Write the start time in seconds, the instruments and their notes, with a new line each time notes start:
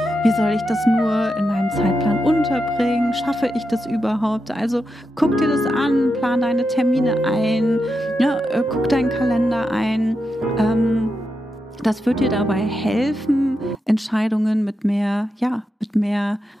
Already playing: grand piano D#2 D#3 F3 F#3 C#4
0.07 clarinet F5
0.54 clarinet F5
0.66 clarinet F#5
0.98 clarinet D#5
1.44 clarinet D#5
1.54 clarinet F5
1.72 grand piano C#2 C#3 B3
1.76 grand piano D4 F4
5.21 grand piano F#2 C3 C#3 G#3 A#3 F4
5.32 clarinet G#4
5.86 clarinet A#4
6.15 clarinet C5
6.95 grand piano D#3 A#3 F#4
7.02 clarinet C5
7.60 clarinet A#4
7.88 clarinet C#5
8.45 clarinet C5
8.68 grand piano C2 C3 A#3 D#4
8.73 grand piano F#4, clarinet A#4
9.03 clarinet C#5
9.31 clarinet C5
10.15 clarinet A#4
10.41 grand piano C2 C3 A#3 E4 G#4
12.10 grand piano F2 C3
12.15 grand piano G#3 A#3
12.20 grand piano D#4 G4
13.60 grand piano C3 G3 C4 F4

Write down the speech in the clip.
wie soll ich das nur in meinem Zeitplan unterbringen? Schaffe ich das überhaupt? Also guck dir das an, plan deine Termine ein, ja, äh, guck deinen Kalender ein. Ähm, das wird dir dabei helfen, Entscheidungen mit mehr, ja, mit mehr